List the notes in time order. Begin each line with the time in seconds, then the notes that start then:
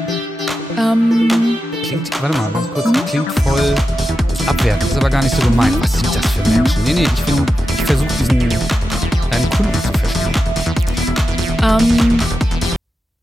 Already playing: E3 D4
0.08 F3 G4
0.18 E3
0.39 G4
0.49 E3, clap
0.59 E3
0.70 F3
0.80 E3
1.11 E3 A4
1.21 E3
1.31 F3, clap
1.42 E3 G4
1.72 E3 A4
1.83 E3
1.93 F3
2.03 E3
2.13 clap
2.34 E3 B4, clap
2.44 E3
2.55 F3 C5
2.65 E3
2.75 D5
2.85 E4
2.96 F3, clap
3.06 B3 D5
3.16 B3
3.27 G3
3.37 E3 B3 E4, kick, closed hi-hat, crash, sub drop
3.47 E1 E3, open hi-hat
3.57 E1 F3, open hi-hat
3.68 E1 E3 E4, closed hi-hat
3.78 kick, clap, closed hi-hat
3.88 E1, closed hi-hat
3.98 E1 E3, open hi-hat
4.09 E2 E3, closed hi-hat
4.19 F3, kick, closed hi-hat
4.29 E1 E3, closed hi-hat
4.39 E1 E4, open hi-hat
4.50 E1, closed hi-hat
4.60 E3, kick, clap, closed hi-hat
4.70 E1 E3 E4, closed hi-hat
4.81 E1 F3, open hi-hat
4.91 E1 E3, closed hi-hat
5.01 E4, kick, closed hi-hat
5.11 E1, closed hi-hat
5.22 E1 E3, open hi-hat
5.32 E1 E3, open hi-hat
5.42 F3, kick, clap
5.52 E1 E3, closed hi-hat
5.63 E1 G4, clap, open hi-hat
5.73 E1, closed hi-hat
5.83 E3 A4, kick, closed hi-hat
5.94 E1 E3, closed hi-hat
6.04 E1 F3 G4, open hi-hat
6.14 E1 E3, closed hi-hat
6.24 kick, clap, closed hi-hat
6.35 D1 E4, closed hi-hat
6.45 E1 E3, open hi-hat
6.55 E1 E3, closed hi-hat
6.65 F3 A3 D4, kick, closed hi-hat
6.76 E1 E3, open hi-hat
6.86 E1, open hi-hat
6.96 E1 D4, closed hi-hat
7.07 E3, kick, clap, closed hi-hat
7.17 E1 E3, closed hi-hat
7.27 E1 F3, open hi-hat
7.37 E2 E3, closed hi-hat
7.48 kick, closed hi-hat
7.58 E1, closed hi-hat
7.68 E1 E3 E4, open hi-hat
7.79 E1 E3, closed hi-hat
7.89 F3, kick, clap, closed hi-hat
7.99 E1 E3 D4, closed hi-hat
8.09 E1, open hi-hat
8.20 E1, closed hi-hat
8.30 E3 E4, kick, closed hi-hat
8.40 E1 E3, closed hi-hat
8.50 E1 F3, open hi-hat
8.61 E1 E3, open hi-hat
8.71 kick, clap
8.81 E1, closed hi-hat
8.92 E1 E3 F4, clap, open hi-hat
9.02 E1 E3, closed hi-hat
9.12 F3 G4, kick, closed hi-hat
9.22 E1 E3, closed hi-hat
9.33 E1 E3 E4, open hi-hat
9.43 E1 E3, closed hi-hat
9.53 G3, kick, clap, closed hi-hat
9.63 B1 D4, closed hi-hat
9.74 E2 E3, open hi-hat
9.84 B1 G3, closed hi-hat
9.94 E3 B3 E4, kick, closed hi-hat
10.05 E1 E3, open hi-hat
10.15 E1 F3, open hi-hat
10.25 E1 E3 E4, closed hi-hat
10.35 kick, clap, closed hi-hat
10.46 E1, closed hi-hat
10.56 E1 E3, open hi-hat
10.66 E2 E3, closed hi-hat
10.76 F3, kick, closed hi-hat
10.87 E1 E3, closed hi-hat
10.97 E1 E4, open hi-hat
11.07 E1, closed hi-hat
11.18 E3, kick, clap, closed hi-hat
11.28 E1 E3 E4, closed hi-hat
11.38 E1 F3, open hi-hat
11.48 E1 E3, closed hi-hat
11.59 E4, kick, closed hi-hat
11.69 E1, closed hi-hat
11.79 E1 E3, open hi-hat
11.89 E1 E3, open hi-hat
12.00 F3, kick, clap
12.10 E1 E3, closed hi-hat
12.20 E1 G4, clap, open hi-hat
12.31 E1, closed hi-hat
12.41 E3 A4, kick, closed hi-hat
12.51 E1 E3, closed hi-hat
12.61 E1 F3 G4, open hi-hat
12.72 E1 E3, closed hi-hat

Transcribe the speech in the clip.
Ähm, Klingt, warte mal, ganz kurz, Mhm. klingt voll abwertend, ist aber gar nicht so gemeint. Was sind das Mhm. für Menschen? Nee, nee, ich finde, ich versuche diesen, deinen Kunden zu verstehen. Ähm,